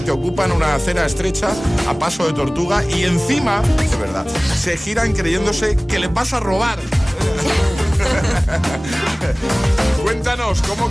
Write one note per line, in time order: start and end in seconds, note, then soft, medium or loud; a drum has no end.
0.00 0.50 A#1 medium
0.00 0.36 D3 medium
0.00 0.36 F4 medium
0.36 0.58 F3 medium
0.36 0.57 A4 medium
0.36 snare medium
0.54 1.42 G1 medium
0.54 0.91 G3 medium
0.54 0.92 A#4 medium
0.54 brush sweep soft
0.54 kick soft
0.92 1.12 F3 medium
0.92 1.13 A4 medium
1.09 1.45 D3 medium
1.09 1.46 G4 medium
1.09 snare medium
1.09 hi-hat pedal medium
1.45 1.68 C3 medium
1.45 2.16 G3 medium
1.45 2.17 A#3 medium
1.45 2.17 D4 medium
1.45 1.69 E4 medium
1.45 2.17 F4 medium
1.45 2.17 A4 medium
1.45 muted upright bass stroke soft
1.45 snare soft
1.64 2.34 D2 medium
1.64 2.01 D3 medium
1.64 2.02 F4 medium
1.64 brush sweep soft
1.64 kick soft
2.02 2.18 F2 soft
2.02 2.19 A3 soft
2.20 2.57 A#2 medium
2.20 2.60 D4 medium
2.20 snare medium
2.20 hi-hat pedal soft
2.38 2.55 F2 medium
2.56 2.74 D2 medium
2.56 2.77 D3 medium
2.56 2.80 F4 medium
2.56 snare soft
2.75 3.82 A#1 medium
2.75 3.15 D3 medium
2.75 3.17 G4 medium
2.75 brush sweep soft
2.75 kick soft
3.13 3.33 F3 medium
3.13 3.36 A4 medium
3.30 3.67 D3 medium
3.30 4.16 G3 medium
3.30 4.16 A#3 medium
3.30 4.16 D4 medium
3.30 4.16 F4 medium
3.30 3.68 F4 medium
3.30 4.16 A4 medium
3.30 snare medium
3.30 hi-hat pedal medium
3.67 3.88 C3 medium
3.67 3.90 D#4 medium
3.67 snare soft
3.87 4.93 D2 medium
3.87 4.22 A#2 medium
3.87 4.24 D4 medium
3.87 brush sweep soft
3.87 kick soft
4.23 4.40 G2 medium
4.23 4.36 A#3 medium
4.42 snare medium
4.42 hi-hat pedal medium
4.79 snare soft
4.98 5.67 G1 medium
4.98 5.33 D3 medium
4.98 5.34 G4 medium
4.98 brush sweep soft
4.98 kick soft
5.35 5.55 F3 medium
5.35 5.58 A4 medium
5.53 5.90 D3 medium
5.53 5.92 F4 medium
5.53 snare medium
5.53 hi-hat pedal medium
5.71 5.88 A#1 medium
5.88 6.06 D2 medium
5.88 6.06 G3 medium
5.88 6.06 A#3 medium
5.88 6.07 D4 medium
5.88 6.07 F4 medium
5.88 6.07 A4 medium
5.88 kick medium
6.09 7.15 A#1 medium
6.09 brush sweep soft
6.09 kick soft
6.44 6.61 G3 medium
6.44 6.61 A#3 medium
6.44 6.62 D4 medium
6.44 6.62 F4 medium
6.44 6.62 A4 medium
6.64 snare medium
6.64 hi-hat pedal medium
6.83 snare soft
7.01 snare soft
7.19 8.26 C2 medium
7.19 7.54 D#3 medium
7.19 7.55 A4 medium
7.19 brush sweep soft
7.19 kick soft
7.19 snare soft
7.55 7.77 G3 medium
7.55 7.79 A#4 medium
7.55 kick medium
7.75 8.12 D#3 medium
7.75 8.13 G4 medium
7.75 snare medium
7.75 hi-hat pedal medium
8.11 8.27 G3 medium
8.11 8.28 C4 medium
8.11 8.28 D4 medium
8.11 8.28 D#4 medium
8.11 8.28 A#4 medium
8.11 snare soft
8.30 9.36 D#2 medium
8.30 brush sweep soft
8.30 kick soft
8.65 8.83 G3 medium
8.65 8.82 C4 medium
8.65 8.83 D4 medium
8.65 8.83 D#4 medium
8.65 8.83 F4 medium
8.65 snare soft
8.86 snare medium
8.86 hi-hat pedal soft
9.23 snare soft
9.41 10.47 C2 medium
9.41 9.75 G3 medium
9.41 9.76 A#4 medium
9.41 brush sweep soft
9.41 kick soft
9.77 9.94 A3 medium
9.77 9.96 C5 medium
9.96 10.30 D#3 medium
9.96 10.19 A4 medium
9.96 snare medium
9.96 hi-hat pedal medium
10.34 snare soft
10.51 10.83 D#2 medium
10.51 brush sweep soft
10.51 kick soft